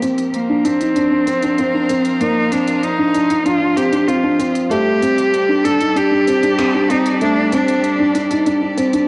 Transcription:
Already playing: string quartet F3 G4
0.02 felt piano C4, closed hi-hat
0.18 string quartet A#4, closed hi-hat
0.32 cello A#3, string quartet F4, closed hi-hat
0.49 felt piano D4
0.65 cello C4, felt piano D4, closed hi-hat
0.81 felt piano D#4, closed hi-hat
0.96 felt piano D4, closed hi-hat
1.12 felt piano D4
1.27 felt piano C4, closed hi-hat
1.34 string quartet F5
1.43 felt piano D4, closed hi-hat
1.58 felt piano C4, closed hi-hat
1.74 felt piano D4
1.90 felt piano C4, closed hi-hat
2.05 closed hi-hat
2.21 felt piano A#3, cello D#4, closed hi-hat
2.52 felt piano C4, cello D4, closed hi-hat
2.68 closed hi-hat
2.83 cello D#4, closed hi-hat
2.99 felt piano D4
3.15 felt piano D4, closed hi-hat
3.30 felt piano D#4, closed hi-hat
3.46 felt piano D4, cello F4, closed hi-hat
3.61 felt piano D4
3.77 felt piano C4, cello G4, closed hi-hat
3.92 felt piano D4, closed hi-hat
4.08 felt piano C4, cello F4, closed hi-hat
4.24 felt piano D4
4.39 felt piano C4, closed hi-hat
4.55 closed hi-hat
4.70 string quartet G3, felt piano A3, cello G4, closed hi-hat
4.91 string quartet G4
5.00 felt piano C4, string quartet D5, closed hi-hat
5.16 string quartet A4, closed hi-hat
5.34 closed hi-hat
5.49 felt piano D4
5.64 felt piano D4, cello A4, closed hi-hat
5.81 closed hi-hat
5.96 felt piano D4, cello G4, closed hi-hat
6.12 felt piano D4
6.27 felt piano C4, closed hi-hat
6.43 felt piano D4, closed hi-hat
6.59 felt piano C4, finger snap, closed hi-hat
6.74 felt piano D4
6.90 felt piano C4, cello D#4, closed hi-hat
7.06 closed hi-hat
7.21 felt piano A3, cello D4, closed hi-hat
7.52 felt piano C4, cello D4, closed hi-hat
7.68 closed hi-hat
7.84 closed hi-hat
8.00 felt piano D4
8.15 felt piano D4, closed hi-hat
8.31 felt piano D#4, closed hi-hat
8.46 felt piano D4, closed hi-hat
8.62 felt piano D4
8.77 felt piano C4, closed hi-hat
8.93 felt piano D4, closed hi-hat

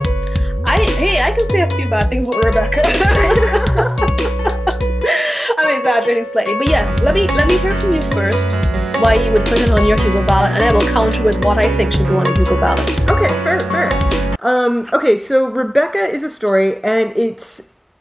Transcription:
Already playing: harp A4 C#5
0.05 808-style bass F#1, harp B4, kick, closed hi-hat
0.25 808-style bass G#1
0.36 808-style bass F#1, kick, closed hi-hat
0.56 808-style bass F#2
0.67 808-style bass F#1, harp C#5, closed hi-hat
0.77 808-style bass F#1, kick
0.87 harp B4, snare, closed hi-hat
1.08 harp A4
1.18 808-style bass A1, closed hi-hat
1.34 808-style bass F#1
1.39 closed hi-hat
1.49 808-style bass F#2, harp B4, closed hi-hat
1.70 harp B4, closed hi-hat
2.01 808-style bass A1, kick, closed hi-hat
2.32 harp C#5, closed hi-hat
2.43 808-style bass F#1, kick
2.53 harp B4, closed hi-hat
2.73 harp A4
2.84 snare, closed hi-hat
2.94 snare, closed hi-hat
2.99 closed hi-hat
3.05 808-style bass C#2, kick, closed hi-hat
3.10 closed hi-hat
3.15 808-style bass F#1, harp C#5, kick, open hi-hat
3.35 808-style bass B1, harp B4, kick, closed hi-hat
3.67 808-style bass B2, kick, closed hi-hat
3.98 808-style bass B1, harp C#5, closed hi-hat
4.08 808-style bass B1, kick
4.18 harp B4, snare, closed hi-hat
4.39 harp A4
4.49 closed hi-hat
4.60 808-style bass A1
4.70 808-style bass B1, closed hi-hat
4.80 808-style bass B1, harp B4, closed hi-hat
5.01 harp B4
5.63 harp C#5
5.84 harp B4
6.05 harp A4
6.46 harp C#5
6.67 808-style bass F#1, grand piano F#2, glass harmonica A3 C#4 F#4 C#5, harp B4, kick, closed hi-hat
6.87 808-style bass G#1, grand piano F#2
6.98 808-style bass F#1, kick, closed hi-hat
7.08 grand piano F#3
7.18 808-style bass F#2
7.29 808-style bass F#1, grand piano C#4, harp C#5, cross-stick, closed hi-hat
7.39 808-style bass F#1, kick
7.49 grand piano F#2, harp B4, snare, closed hi-hat
7.70 grand piano F#2, harp A4
7.80 808-style bass A1, closed hi-hat
7.96 808-style bass F#1
8.02 closed hi-hat
8.11 808-style bass F#2, harp B4, cross-stick, closed hi-hat
8.32 grand piano F#2, harp B4, closed hi-hat
8.53 grand piano F#2
8.63 808-style bass A1, kick, closed hi-hat
8.74 grand piano F#3
8.94 grand piano C#4, harp C#5, cross-stick, closed hi-hat
9.05 808-style bass F#1, kick
9.15 grand piano F#2, harp B4, closed hi-hat
9.36 grand piano F#2, harp A4
9.46 snare, closed hi-hat
9.56 snare, closed hi-hat
9.61 closed hi-hat
9.67 808-style bass C#2, kick, closed hi-hat
9.72 closed hi-hat
9.77 808-style bass F#1, harp C#5, kick, cross-stick, open hi-hat
9.98 808-style bass B1, grand piano B2, glass harmonica B3 D4 D5, harp B4, kick, closed hi-hat
10.18 grand piano B2
10.29 808-style bass B2, kick, closed hi-hat
10.39 grand piano F#3
10.60 808-style bass B1, grand piano D4, harp C#5, cross-stick, closed hi-hat
10.70 808-style bass B1, kick
10.80 grand piano B2, harp B4, snare, closed hi-hat
11.01 grand piano B2, harp A4
11.11 closed hi-hat
11.22 808-style bass A1
11.32 808-style bass B1, closed hi-hat
11.42 808-style bass C#2, harp B4, cross-stick, closed hi-hat
11.63 grand piano C#3, glass harmonica C#4 F4 C#5, harp B4, closed hi-hat
11.84 grand piano C#3
11.94 808-style bass C#3, kick, closed hi-hat
12.05 grand piano F3
12.25 harp C#5, grand piano C#5, cross-stick, closed hi-hat
12.36 808-style bass C#2, kick
12.46 grand piano C#3, harp B4, closed hi-hat
12.67 grand piano C#3, harp A4
12.77 snare, closed hi-hat
12.87 snare, closed hi-hat
12.94 808-style bass G#2, kick, closed hi-hat
13.01 closed hi-hat
13.08 808-style bass F#2, harp C#5, kick, cross-stick, closed hi-hat
13.29 grand piano F#2, glass harmonica A3 F#4, harp B4, closed hi-hat
13.49 grand piano F#2
13.60 closed hi-hat
13.70 grand piano F#3, synth bell C#6
13.91 808-style bass F#1, grand piano C#4, harp C#5, cross-stick, closed hi-hat
14.01 808-style bass F#1, kick
14.11 grand piano F#2, harp B4, snare, closed hi-hat
14.32 grand piano F#2, harp A4

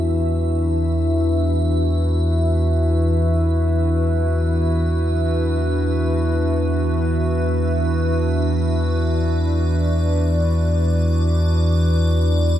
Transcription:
Already playing: synth drone E2 E3, analog synth pad D4 E4 F#4 B4, ambient pad E5
8.61 ambient pad D5

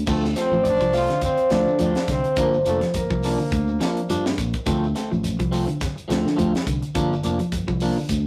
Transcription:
0.07 fingered electric bass D2, clean electric guitar D3 F3 A3 C4, trumpet A3, harp A4, kick, crash, shekere
0.24 snare, shekere
0.35 clean electric guitar F3 A3 C4, harp C5, snare, closed hi-hat, shekere
0.40 trumpet C4
0.52 fingered electric bass A1, clean electric guitar F3, muted clean electric guitar stroke, shekere
0.63 harp D5, muted clean electric guitar stroke, closed hi-hat, shekere
0.69 trumpet D4
0.80 fingered electric bass C2, clean electric guitar F3, muted clean electric guitar stroke, kick, closed hi-hat, shekere
0.93 clean electric guitar F3 A3 C4, harp F5, open hi-hat, shekere
0.97 trumpet F4
1.08 clean electric guitar D3, muted clean electric guitar stroke, snare, closed hi-hat, shekere
1.21 trumpet C4, harp C5, kick, closed hi-hat, shekere
1.38 muted clean electric guitar stroke, closed hi-hat, shekere
1.50 fingered electric bass D2, clean electric guitar F3 A3 C4, trumpet D4, harp D5, snare, closed hi-hat, shekere
1.67 fingered electric bass D3, shekere
1.79 fingered electric bass D2, clean electric guitar F3 A3 C4, harp D5, closed hi-hat, shekere
1.84 trumpet D4
1.95 muted clean electric guitar stroke, snare, closed hi-hat, shekere
2.08 fingered electric bass C2, clean electric guitar D3, trumpet C4, harp C5, muted clean electric guitar stroke, kick, snare, closed hi-hat, shekere
2.24 muted clean electric guitar stroke, closed hi-hat, shekere
2.36 fingered electric bass G1, clean electric guitar D3 F3 A#3 D4, harp A#4, kick, closed hi-hat, shekere
2.40 trumpet A#3
2.53 shekere
2.65 fingered electric bass F1, clean electric guitar F3 A#3 D4, trumpet A3, closed hi-hat, shekere
2.70 harp A4
2.81 clean electric guitar F3, muted clean electric guitar stroke, snare, closed hi-hat, shekere
2.94 fingered electric bass G1, harp A#4, muted clean electric guitar stroke, kick, closed hi-hat, shekere
2.98 trumpet A#3
3.10 fingered electric bass C2, clean electric guitar F3, muted clean electric guitar stroke, kick, shekere
3.23 clean electric guitar F3 A#3 D4, snare, open hi-hat, shekere
3.39 clean electric guitar D3, muted clean electric guitar stroke, shekere
3.51 fingered electric bass D2, kick, closed hi-hat, shekere
3.67 muted clean electric guitar stroke, shekere
3.80 clean electric guitar F3 A#3 D4, snare, closed hi-hat, shekere
3.97 closed hi-hat, shekere
4.09 fingered electric bass G2, clean electric guitar F3 D4, closed hi-hat, shekere
4.26 muted clean electric guitar stroke, snare, shekere
4.38 fingered electric bass A#1, muted clean electric guitar stroke, kick, closed hi-hat, shekere
4.54 muted clean electric guitar stroke, kick, closed hi-hat, shekere
4.66 fingered electric bass D2, clean electric guitar D3 F3 A3 C4, kick, closed hi-hat, shekere
4.83 shekere
4.95 clean electric guitar A3 C4, muted clean electric guitar stroke, snare, closed hi-hat, shekere
5.11 fingered electric bass A1, clean electric guitar F3, muted clean electric guitar stroke, shekere
5.24 muted clean electric guitar stroke, closed hi-hat, shekere
5.39 fingered electric bass C2, clean electric guitar F3, muted clean electric guitar stroke, kick, closed hi-hat, shekere
5.51 clean electric guitar F3 A3 C4, open hi-hat, shekere
5.67 clean electric guitar D3, muted clean electric guitar stroke, closed hi-hat, shekere
5.81 kick, snare, closed hi-hat, shekere
5.96 muted clean electric guitar stroke, closed hi-hat, shekere
6.08 fingered electric bass D2, clean electric guitar F3 A3 C4, snare, closed hi-hat, shekere
6.26 fingered electric bass D3, snare, shekere
6.36 fingered electric bass D2, clean electric guitar F3 A3 C4, closed hi-hat, shekere
6.53 muted clean electric guitar stroke, snare, closed hi-hat, shekere
6.66 fingered electric bass C2, clean electric guitar D3, muted clean electric guitar stroke, kick, closed hi-hat, shekere
6.82 muted clean electric guitar stroke, closed hi-hat, shekere
6.95 fingered electric bass G1, clean electric guitar D3 F3 A#3 D4, kick, closed hi-hat, shekere
7.12 shekere
7.23 fingered electric bass F1, clean electric guitar F3 A#3 D4, closed hi-hat, shekere
7.39 clean electric guitar F3, muted clean electric guitar stroke, closed hi-hat, shekere
7.52 fingered electric bass G1, muted clean electric guitar stroke, kick, closed hi-hat, shekere
7.68 fingered electric bass C2, clean electric guitar F3, muted clean electric guitar stroke, kick, shekere
7.80 clean electric guitar F3 A#3 D4, open hi-hat, shekere
7.97 clean electric guitar D3, muted clean electric guitar stroke, shekere
8.09 fingered electric bass D2, kick, closed hi-hat, shekere

